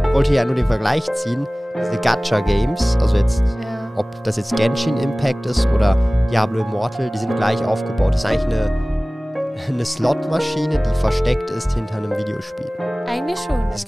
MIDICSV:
0, 0, Header, 1, 4, 480
1, 0, Start_track
1, 0, Key_signature, -5, "minor"
1, 0, Tempo, 689655
1, 31, Time_signature, 4, 2, 24, 8
1, 9586, End_track
2, 0, Start_track
2, 0, Title_t, "Grand piano"
2, 0, Program_c, 0, 0
2, 0, Control_c, 0, 64, 127
2, 0, Note_on_c, 0, 53, 92
2, 0, Note_on_c, 0, 65, 79
2, 0, Note_on_c, 0, 69, 77
2, 0, Note_on_c, 0, 72, 81
2, 0, Note_on_c, 0, 75, 108
2, 569, Note_off_c, 0, 53, 0
2, 571, Note_off_c, 0, 65, 0
2, 574, Note_off_c, 0, 69, 0
2, 576, Note_off_c, 0, 72, 0
2, 578, Note_off_c, 0, 75, 0
2, 1215, Note_on_c, 0, 53, 87
2, 1220, Note_on_c, 0, 65, 78
2, 1224, Note_on_c, 0, 68, 64
2, 1228, Note_on_c, 0, 72, 87
2, 1233, Note_on_c, 0, 75, 96
2, 1269, Note_on_c, 0, 69, 81
2, 1284, Note_off_c, 0, 68, 0
2, 1476, Note_on_c, 0, 81, 63
2, 1481, Note_on_c, 0, 77, 59
2, 1616, Note_off_c, 0, 81, 0
2, 1619, Note_off_c, 0, 77, 0
2, 1622, Note_on_c, 0, 84, 76
2, 1626, Note_on_c, 0, 81, 67
2, 1702, Note_off_c, 0, 81, 0
2, 1707, Note_off_c, 0, 84, 0
2, 1713, Note_on_c, 0, 81, 73
2, 1717, Note_on_c, 0, 77, 63
2, 1764, Note_off_c, 0, 53, 0
2, 1767, Note_off_c, 0, 65, 0
2, 1771, Note_off_c, 0, 72, 0
2, 1773, Note_off_c, 0, 75, 0
2, 1791, Note_off_c, 0, 69, 0
2, 1847, Note_off_c, 0, 77, 0
2, 1854, Note_off_c, 0, 81, 0
2, 1858, Note_on_c, 0, 77, 62
2, 1947, Note_on_c, 0, 46, 88
2, 1951, Note_on_c, 0, 58, 91
2, 1956, Note_on_c, 0, 68, 89
2, 1959, Control_c, 0, 64, 0
2, 1960, Note_on_c, 0, 72, 93
2, 1964, Note_on_c, 0, 73, 100
2, 2068, Control_c, 0, 64, 127
2, 2087, Note_off_c, 0, 77, 0
2, 2658, Note_off_c, 0, 46, 0
2, 2660, Note_off_c, 0, 58, 0
2, 2662, Note_off_c, 0, 68, 0
2, 2664, Note_off_c, 0, 72, 0
2, 2667, Note_off_c, 0, 73, 0
2, 3140, Note_on_c, 0, 46, 92
2, 3144, Note_on_c, 0, 58, 89
2, 3148, Note_on_c, 0, 68, 88
2, 3153, Note_on_c, 0, 72, 85
2, 3158, Note_on_c, 0, 73, 107
2, 3687, Note_off_c, 0, 46, 0
2, 3689, Note_off_c, 0, 58, 0
2, 3691, Note_off_c, 0, 68, 0
2, 3693, Note_off_c, 0, 72, 0
2, 3696, Note_off_c, 0, 73, 0
2, 3870, Note_on_c, 0, 46, 91
2, 3874, Note_on_c, 0, 58, 90
2, 3879, Note_on_c, 0, 68, 84
2, 3883, Note_on_c, 0, 72, 88
2, 3888, Note_on_c, 0, 73, 102
2, 4579, Note_off_c, 0, 46, 0
2, 4582, Note_off_c, 0, 58, 0
2, 4584, Note_off_c, 0, 68, 0
2, 4586, Note_off_c, 0, 72, 0
2, 4588, Note_off_c, 0, 73, 0
2, 4592, Note_on_c, 0, 80, 79
2, 4814, Note_off_c, 0, 80, 0
2, 4832, Note_on_c, 0, 77, 78
2, 4971, Note_off_c, 0, 77, 0
2, 4975, Note_on_c, 0, 78, 70
2, 5066, Note_on_c, 0, 46, 92
2, 5071, Note_on_c, 0, 58, 88
2, 5075, Note_on_c, 0, 68, 89
2, 5080, Note_on_c, 0, 72, 83
2, 5084, Note_on_c, 0, 73, 100
2, 5201, Note_off_c, 0, 78, 0
2, 5214, Note_on_c, 0, 77, 73
2, 5301, Note_off_c, 0, 77, 0
2, 5316, Note_on_c, 0, 77, 73
2, 5453, Note_off_c, 0, 77, 0
2, 5456, Note_off_c, 0, 73, 0
2, 5466, Note_on_c, 0, 73, 76
2, 5547, Note_off_c, 0, 73, 0
2, 5553, Note_on_c, 0, 75, 74
2, 5610, Note_off_c, 0, 46, 0
2, 5612, Note_off_c, 0, 58, 0
2, 5614, Note_off_c, 0, 68, 0
2, 5617, Note_off_c, 0, 72, 0
2, 5775, Note_off_c, 0, 75, 0
2, 5776, Note_on_c, 0, 51, 84
2, 5780, Note_on_c, 0, 61, 85
2, 5784, Note_on_c, 0, 65, 76
2, 5788, Note_on_c, 0, 66, 76
2, 5793, Note_on_c, 0, 75, 94
2, 5800, Control_c, 0, 64, 0
2, 5910, Control_c, 0, 64, 127
2, 6492, Note_off_c, 0, 51, 0
2, 6494, Note_off_c, 0, 61, 0
2, 6496, Note_off_c, 0, 65, 0
2, 6499, Note_off_c, 0, 66, 0
2, 6501, Note_off_c, 0, 75, 0
2, 6973, Note_on_c, 0, 51, 82
2, 6977, Note_on_c, 0, 61, 74
2, 6982, Note_on_c, 0, 65, 80
2, 6986, Note_on_c, 0, 66, 75
2, 6991, Note_on_c, 0, 75, 93
2, 7461, Note_off_c, 0, 65, 0
2, 7462, Note_off_c, 0, 51, 0
2, 7464, Note_off_c, 0, 61, 0
2, 7467, Note_on_c, 0, 53, 87
2, 7468, Note_off_c, 0, 66, 0
2, 7471, Note_off_c, 0, 75, 0
2, 7471, Note_on_c, 0, 65, 75
2, 7476, Note_on_c, 0, 69, 76
2, 7478, Control_c, 0, 64, 0
2, 7480, Note_on_c, 0, 72, 80
2, 7484, Note_on_c, 0, 75, 99
2, 7588, Control_c, 0, 64, 127
2, 8249, Note_off_c, 0, 53, 0
2, 8251, Note_off_c, 0, 65, 0
2, 8253, Note_off_c, 0, 69, 0
2, 8255, Note_off_c, 0, 72, 0
2, 8258, Note_off_c, 0, 75, 0
2, 8896, Note_on_c, 0, 53, 82
2, 8901, Note_on_c, 0, 65, 78
2, 8905, Note_on_c, 0, 68, 62
2, 8910, Note_on_c, 0, 72, 83
2, 8914, Note_on_c, 0, 75, 90
2, 8950, Note_on_c, 0, 69, 79
2, 8964, Note_off_c, 0, 68, 0
2, 9157, Note_on_c, 0, 81, 61
2, 9162, Note_on_c, 0, 77, 56
2, 9297, Note_off_c, 0, 81, 0
2, 9299, Note_off_c, 0, 77, 0
2, 9303, Note_on_c, 0, 84, 73
2, 9307, Note_on_c, 0, 81, 67
2, 9382, Note_off_c, 0, 81, 0
2, 9387, Note_off_c, 0, 84, 0
2, 9393, Note_on_c, 0, 81, 70
2, 9397, Note_on_c, 0, 77, 61
2, 9445, Note_off_c, 0, 53, 0
2, 9447, Note_off_c, 0, 65, 0
2, 9452, Note_off_c, 0, 72, 0
2, 9454, Note_off_c, 0, 75, 0
2, 9472, Note_off_c, 0, 69, 0
2, 9527, Note_off_c, 0, 77, 0
2, 9535, Note_off_c, 0, 81, 0
2, 9538, Note_on_c, 0, 77, 61
2, 9586, Note_off_c, 0, 77, 0
2, 9586, End_track
3, 0, Start_track
3, 0, Title_t, "Upright piano"
3, 0, Program_c, 1, 0
3, 29, Note_on_c, 1, 69, 111
3, 722, Note_off_c, 1, 69, 0
3, 749, Note_on_c, 1, 72, 81
3, 1922, Note_off_c, 1, 72, 0
3, 5782, Note_on_c, 1, 75, 96
3, 6478, Note_off_c, 1, 75, 0
3, 6510, Note_on_c, 1, 73, 72
3, 7202, Note_off_c, 1, 73, 0
3, 7230, Note_on_c, 1, 70, 85
3, 7446, Note_off_c, 1, 70, 0
3, 7709, Note_on_c, 1, 69, 109
3, 8402, Note_off_c, 1, 69, 0
3, 8429, Note_on_c, 1, 72, 79
3, 9586, Note_off_c, 1, 72, 0
3, 9586, End_track
4, 0, Start_track
4, 0, Title_t, "Sub bass"
4, 0, Program_c, 2, 38
4, 0, Note_on_c, 2, 29, 103
4, 219, Note_off_c, 2, 29, 0
4, 422, Note_on_c, 2, 29, 96
4, 501, Note_off_c, 2, 29, 0
4, 1713, Note_on_c, 2, 27, 100
4, 1846, Note_off_c, 2, 27, 0
4, 1951, Note_on_c, 2, 34, 109
4, 2298, Note_off_c, 2, 34, 0
4, 2342, Note_on_c, 2, 34, 106
4, 2421, Note_off_c, 2, 34, 0
4, 3872, Note_on_c, 2, 34, 118
4, 4219, Note_off_c, 2, 34, 0
4, 4263, Note_on_c, 2, 34, 94
4, 4342, Note_off_c, 2, 34, 0
4, 5552, Note_on_c, 2, 32, 99
4, 5685, Note_off_c, 2, 32, 0
4, 5791, Note_on_c, 2, 27, 106
4, 6138, Note_off_c, 2, 27, 0
4, 6183, Note_on_c, 2, 27, 94
4, 6262, Note_off_c, 2, 27, 0
4, 7473, Note_on_c, 2, 29, 103
4, 7899, Note_off_c, 2, 29, 0
4, 8103, Note_on_c, 2, 29, 94
4, 8182, Note_off_c, 2, 29, 0
4, 9392, Note_on_c, 2, 27, 93
4, 9525, Note_off_c, 2, 27, 0
4, 9586, End_track
0, 0, End_of_file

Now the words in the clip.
wollte ja nur den Vergleich ziehen, diese Gacha-Games, also jetzt, ja. ob das jetzt Genshin Impact ist oder Diablo Immortal, die sind gleich aufgebaut. Das ist eigentlich eine, äh, eine Slot-Maschine, die versteckt ist hinter einem Videospiel. Eigentlich schon, Das ja. ist